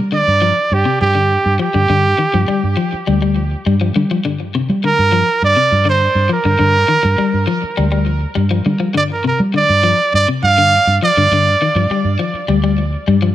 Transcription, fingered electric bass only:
0.00 G3
0.28 G2
0.72 G2
1.01 G2
1.46 G2
1.75 G2
1.90 G2
2.34 G2
2.49 muted fingered electric bass stroke
2.64 G2
2.94 muted fingered electric bass stroke
3.08 D2
3.67 G2
3.96 G3
4.25 G2
4.69 G3
4.99 G2
5.43 G2
5.72 G2
6.15 G2
6.45 G2
6.60 G2
7.05 G2
7.20 muted fingered electric bass stroke
7.34 G2
7.64 muted fingered electric bass stroke
7.79 D2
8.37 G2
8.66 G3
8.97 G2
9.40 G3
9.70 G2
10.14 G2
10.43 G2
10.87 G2
11.17 G2
11.32 G2
11.75 G2
11.90 muted fingered electric bass stroke
12.05 G2
12.34 muted fingered electric bass stroke
12.49 D2
13.08 G2

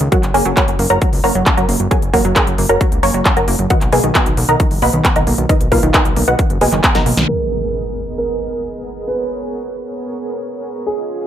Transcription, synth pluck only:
0.12 F#4 A#4 C#5 F#5
0.34 G#4 A#4 C#5 G#5
0.57 F#4 A#4 C#5 F#5
0.90 A#4 C#5 F#5 A#5
1.24 A#4 C#5 F#5 A#5
1.57 A#4 C#5 F#5 A#5
1.91 G#4 A#4 C#5 G#5
2.13 A#4 C#5 F#5 A#5
2.36 G#4 A#4 C#5 G#5
2.69 A#4 C#5 F#5 A#5
3.03 C#5 G#5 A#5 C#6
3.37 A#4 C#5 F#5 A#5
3.70 F#4 B4 D#5 F#5
3.93 G#4 B4 D#5 G#5
4.15 F#4 B4 D#5 F#5
4.49 A#4 D#5 F#5 A#5
4.82 B4 D#5 F#5 B5
5.16 A#4 D#5 F#5 A#5
5.50 D#4 A#4 B4 D#5
5.72 F4 A#4 B4 F5
5.94 D#4 A#4 B4 D#5
6.28 F#4 B4 D#5 F#5
6.61 G#4 B4 D#5 G#5
6.95 A#4 D#5 F#5 A#5

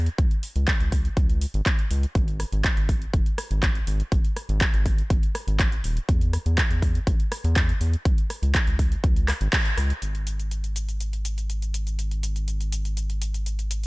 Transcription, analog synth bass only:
0.18 C#2
0.56 C#2
0.80 C#2
1.17 C#2
1.54 G#1
1.91 C#2
2.15 G#1
2.52 G#1
2.77 G#1
3.14 F#1
3.51 G#1
3.87 G#1
4.12 G#1
4.49 G#1
4.74 G#1
5.10 G#1
5.47 G#1
5.84 D#1
6.09 E2
6.46 E2
6.71 E2
7.07 B1
7.44 E2
7.81 E2
8.05 C#2
8.42 C#2
8.67 C#2
9.04 C#2
9.41 G#1
9.77 C#2
10.02 G#1

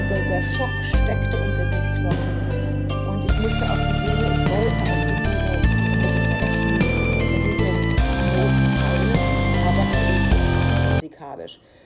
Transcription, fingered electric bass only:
Already playing: G1
0.94 G1
3.29 D1
4.07 D1
4.46 A1
5.25 D1
5.64 A1
6.42 A1
6.81 E1
7.59 A1
7.98 C2
8.76 C2
9.15 G1
9.93 G1
10.32 F1

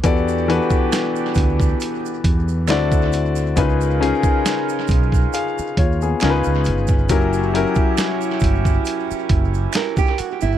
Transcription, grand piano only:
0.03 E3 B3 F#4 G4 A4 D5
0.48 E3 B3 F#4 G4 A4 B4
2.68 D3 C4 E4 F#4 D5
3.56 C#3 C#4 D#4 F4 B4
4.00 C#3 C#4 D#4 F4 G#4
5.34 G#4 F5
5.78 F4 C#5
6.02 B3 G#4
6.22 C#3 C#4 D#4 F4 A#4
6.30 B4
7.10 F#3 C#4 E4 G4 A#4
7.54 F#3 C#4 E4 G4 A#4

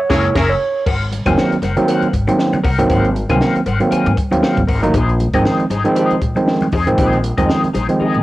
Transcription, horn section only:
0.10 C#4 G#4 A#4 C#5
0.36 C#4 G#4 A#4 C#5

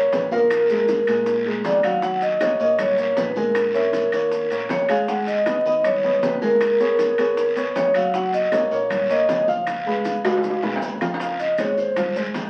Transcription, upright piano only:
Already playing: A#3 A#4 C#5
0.31 F3 F4 F5
0.70 G#3 G#4 A#4
1.08 G#3 G#4 A#4
1.46 G#3 G#4 A#4
1.84 F#3 F#4 F#5
2.03 F#3 F#4 F#5
2.40 A#3 A#4 C#5
2.60 A#3 A#4 C#5
2.97 A#3 A#4 C#5
3.36 G#3 G#4 G#5
3.74 C#4 C#5 E5
4.13 A#3 A#4 C#5
4.51 A#3 A#4 C#5
4.89 G#3 G#4 G#5
5.08 G#3 G#4 G#5
5.46 B3 B4 D#5
5.66 B3 B4 D#5
6.04 B3 B4 D#5
6.42 G#3 G#4 G#5
6.80 B3 G#4 C#5
7.18 B3 G#4 C#5
7.56 B3 B4 C#5
7.95 F#3 F#4 F#5
8.14 F#3 F#4 F#5
8.52 A#3 A#4 C#5
8.71 A#3 A#4 C#5
9.10 A#3 A#4 C#5
9.48 F3 F4 F5
9.87 G#3 G#4 B4
10.25 G#3 G#4 B4
10.63 G#3 G#4 B4
11.01 F3 F4 F5
11.20 F3 F4 F5
11.58 G#3 G#4 C5
11.97 F3 F4 F5
12.16 G#3 G#4 C5

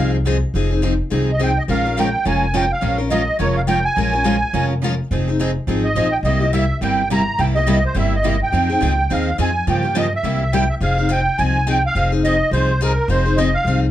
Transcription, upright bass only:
Already playing: C2
0.54 F1
1.11 C2
1.68 A#1
2.26 F1
2.82 A#1
3.40 F1
3.97 A#1
4.53 F1
5.11 F1
5.67 G#1
5.95 A#1
6.23 C2
6.81 G1
7.38 C2
7.95 G1
8.52 F2
8.81 C#2
9.11 D#2
9.38 F2
9.67 G2
10.23 C2
10.81 F1
11.39 C2
11.95 F1
12.51 C2
13.08 F1
13.65 C2

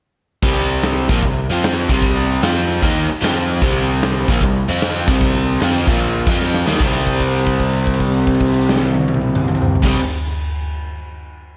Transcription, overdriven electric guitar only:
0.43 C3 G3 C4
1.09 A#2 F3 A#3
1.23 C3 G3
1.50 F3 C4 F4
1.90 C3 G3 C4
2.43 F3 C4 F4
2.83 D#3 A#3 D#4
3.09 muted overdriven electric guitar stroke
3.21 F3 C4 F4
3.62 C3 G3 C4
4.29 A#2 F3 A#3
4.42 C3 G3
4.68 F3 C4 F4
5.08 C3 G3 C4
5.62 F3 C4 F4
5.87 A#2 F3 A#3
6.28 F3 C4 F4
6.67 D#3 A#3 D#4
6.80 C3 G3
6.84 C4
9.82 C3 G3
9.86 C4

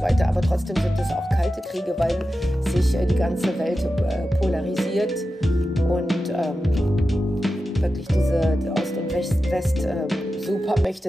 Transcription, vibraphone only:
2.78 A4
3.45 C#5
3.78 D5
4.12 C#5
4.78 B4
5.11 A4
5.46 F4
8.06 C#5
8.12 D5
8.77 B4
9.10 C5
9.45 C5
10.12 A4
10.46 G#4

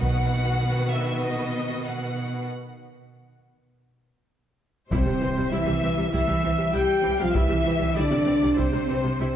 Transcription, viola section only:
0.03 D#3 B3
4.92 G3 E4
5.06 C3 G3
5.20 E3 C4
5.37 C3 G3
5.52 G3 E4
5.66 C3 G3
5.82 E3 C4
5.97 C3 G3
6.12 G3 E4
6.27 C3 G3
6.43 E3 C4
6.57 C3 G3
6.72 G3 E4
7.02 E3 C4
7.19 C3 G3
7.35 G3 E4
7.49 C3 G3
7.65 E3 C4
7.79 C3 G3
7.95 G3 E4
8.11 C3 G3
8.25 E3 C4
8.42 C3 G3
8.56 G3 E4
8.72 C3 G3
8.88 E3 C4
9.03 C3 G3
9.20 G3 E4

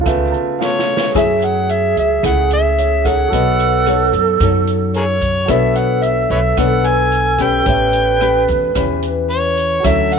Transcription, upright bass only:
0.06 C#2
1.15 F#2
1.97 C#2
2.23 C#2
3.32 B1
4.13 F#2
4.40 F#2
5.49 B1
6.30 B1
6.57 B1
7.66 A1
8.49 E2
8.75 E2
9.85 D2

